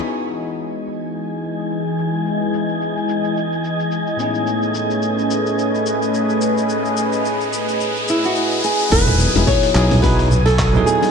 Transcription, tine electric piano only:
X:1
M:4/4
L:1/16
Q:"Swing 16ths" 1/4=108
K:E
V:1 name="Tine electric piano"
[B,DEFG]16- | [B,DEFG]12- [B,DEFG]2 [A,,B,CDEG]2- | [A,,B,CDEG]16- | [A,,B,CDEG]12- [A,,B,CDEG]2 z2 |
[F,B,DEG]3 [F,B,DEG]3 [F,B,DEG]2 [F,B,DEG]2 z3 [F,B,DEG]3 |]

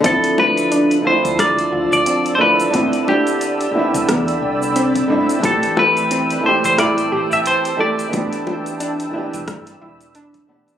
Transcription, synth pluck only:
X:1
M:4/4
L:1/16
Q:"Swing 16ths" 1/4=89
K:Ddor
V:1 name="Synth pluck"
C2 z2 D2 E2 z2 F2 C2 z2 | C z D z3 E2 B, z3 C z D z | z2 A2 C z3 E z G z3 A2 | B, z3 D z E z3 E2 D2 B,2 |]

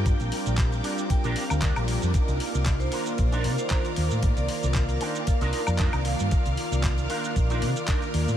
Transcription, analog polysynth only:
X:1
M:4/4
L:1/8
Q:"Swing 16ths" 1/4=115
K:Cdor
V:1 name="Analog polysynth"
[G,CDF]3 [G,CDF]4- [G,CDF] | [B,DEF]3 [E,B,Fd]4- [E,B,Fd] | [E,B,Fd]3 [E,B,Fd]4- [E,B,Fd] | [E,B,Fd]3 [E,B,Fd]4- [E,B,Fd] |]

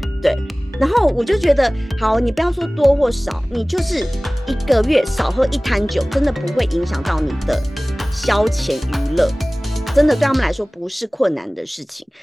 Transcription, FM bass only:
X:1
M:4/4
L:1/16
Q:1/4=128
K:Em
V:1 name="FM bass" clef=bass
C,,2 C,,2 D,,2 C,,2 C, C, z C,, z2 A,,,2 | A,,,2 A,,,2 z A,,, A,,2 E,,,2 E,,,2 z E,,, E,,2 | E,,,2 E,,,2 G,,,2 E,,,2 E,, E,, z E,,, z2 A,,,2 | D,,2 D,,2 z D,, D,2 z2 D,,2 z D,, C,, G,,, |
C,,2 C,,2 D,,2 C,,2 C, C, z C,, z2 A,,,2 | A,,,2 A,,,2 z A,,, A,,2 z8 |]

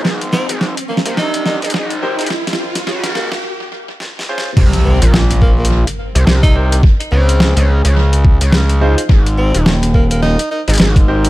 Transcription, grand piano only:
X:1
M:4/4
L:1/8
Q:"Swing 16ths" 1/4=106
K:Cphr
V:1 name="Grand piano"
z6 z [EGBc] | z6 z [DFAc] | z6 z [EGBc] | z6 z [EFAc] |
z6 z [EGBc] |]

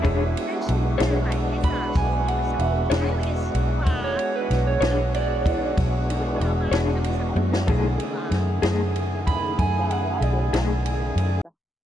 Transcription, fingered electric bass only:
X:1
M:12/8
L:1/8
Q:3/8=63
K:Emix
V:1 name="Fingered electric bass" clef=bass
E,,, z B,,, B,,,3 B,,,2 E,,, E,,,2 B,,, | E,,, z B,,, B,,,3 B,,,2 E,,, E,,,2 F,, | B,,, z F,, F,,3 F,,2 B,,, B,,,2 F,, |]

